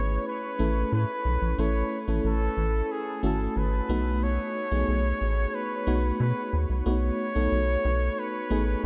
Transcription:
Already playing: G#1 A3 C#4 E4 G#4 B4 C#5
0.28 B4
0.59 A1 A3 C#4 E4 A4
0.92 A2 B4
1.25 B1
1.42 A#1
1.58 A1 A3 C#4 E4 A4 C#5
2.08 A1 A3 C#4 E4 A4
2.24 A1 A4
2.57 A1
2.92 G#4
3.23 G#1 A3 C#4 E4 F#4 A4
3.56 G#1 B4
3.89 B1 A3 B3 D#4 F#4
4.23 C#5
4.71 B1 A3 B3 D#4 G#4
4.88 B1
5.21 A1
5.55 B4
5.87 B1 A3 B3 D#4 F#4
6.20 B2 B4
6.53 D#2
6.69 C2
6.86 B1 A3 B3 D#4 F#4 C#5
7.35 B1 A3 B3 D#4 A4
7.52 B1
7.85 B1
8.19 B4
8.50 A1 A3 B3 D#4 G#4

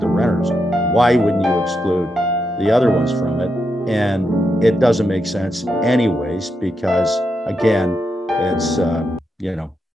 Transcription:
0.01 F2 D3 A3 G4
0.40 C#5
0.50 D5
0.72 F5
1.09 D#5
1.18 E3 C4 A4 E5
1.44 C5 D5 G5
2.16 F5
2.65 E5
2.80 C3 A#3
2.87 C4 D#4 G4 A#4 D#5
3.56 F4
3.80 G4
4.03 A#4
4.20 F2 D#3
4.26 G#3 A3
4.32 C#4
5.62 A#2 A#3
5.67 C4 A4 D5 F5
5.74 D4
6.87 A4 C5 E5
7.58 F4 A4 D5
8.29 A#4 D5 G5
8.51 E2 D3 A#3 G4

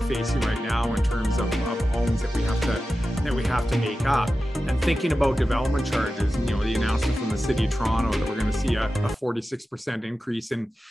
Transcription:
Already playing: A#3 A#4 D5 G5
0.01 A#3
0.15 A#2 A#4, closed hi-hat
0.28 A#1 F4, closed hi-hat
0.42 A#1 A#4, snare, clap, closed hi-hat
0.56 F4, closed hi-hat
0.70 A#1 D4, kick, closed hi-hat
0.83 G#1 A#3, closed hi-hat
0.97 A#1 A#4, kick, closed hi-hat
1.11 F4, closed hi-hat
1.25 A#1 A#4, closed hi-hat
1.38 A#1 F4, closed hi-hat
1.52 A#1 D4, snare, clap, closed hi-hat
1.66 A#3, closed hi-hat
1.80 A#1 A#4, kick, closed hi-hat
1.93 A#1 F4, closed hi-hat
2.07 A#1 A#4, kick, closed hi-hat
2.21 F4
2.35 A#1 D4, closed hi-hat
2.49 A#1 A#3, closed hi-hat
2.62 A#1 A#4, snare, clap, closed hi-hat
2.76 F4, closed hi-hat
2.90 A#1 A#4, kick, closed hi-hat
3.04 A#1 F4, closed hi-hat
3.17 A#1 D4, kick, closed hi-hat
3.31 A#3, closed hi-hat
3.45 A#1 A#4, kick, snare, closed hi-hat
3.59 A#1 F4, closed hi-hat
3.72 A#2 A#4, snare, clap, closed hi-hat
3.86 F4, closed hi-hat
4.00 A#2 D4, kick, closed hi-hat
4.14 A#2 A#3, closed hi-hat
4.27 C2 D#4 G4 C5, kick, closed hi-hat
4.41 G4
4.55 G1 D#4, closed hi-hat
4.69 C2 C4, closed hi-hat
4.82 C2 C5, snare, clap, closed hi-hat
4.96 G4, closed hi-hat
5.10 C2 C5, kick, closed hi-hat
5.24 A#1 G4, closed hi-hat
5.38 C2 D#4, kick, closed hi-hat
5.51 C4, closed hi-hat
5.65 C2 C5, closed hi-hat
5.79 C2 G4, closed hi-hat
5.93 C2 C5, snare, clap, closed hi-hat
6.06 G4, closed hi-hat
6.20 C2 D#4, kick, closed hi-hat
6.34 C2 C4, closed hi-hat
6.48 C2 C5, kick, closed hi-hat
6.62 G4
6.75 C2 C5, closed hi-hat
6.89 C2 G4, closed hi-hat
7.03 C2 D#4, snare, clap, closed hi-hat
7.16 C4, closed hi-hat
7.30 C2 C5, kick, closed hi-hat
7.44 C2 G4, closed hi-hat
7.58 C2 C5, kick, closed hi-hat
7.71 G4, closed hi-hat
7.85 C2 D#4, kick, snare, closed hi-hat
7.99 C2 C4, closed hi-hat
8.13 G1 C5, snare, clap, closed hi-hat
8.26 G4, closed hi-hat
8.40 G1 C5, closed hi-hat
8.54 G1 G4, closed hi-hat
8.68 G#1 G#3 D#4 G#4 D#5, kick, closed hi-hat
8.82 C4
8.95 G#2 C5, closed hi-hat
9.09 G#1 G#4, closed hi-hat

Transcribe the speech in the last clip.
facing right now in terms of, of homes that we have to that we have to make up. And thinking about development charges and you know the announcement from the city of toronto that we're going to see a, a 46% increase in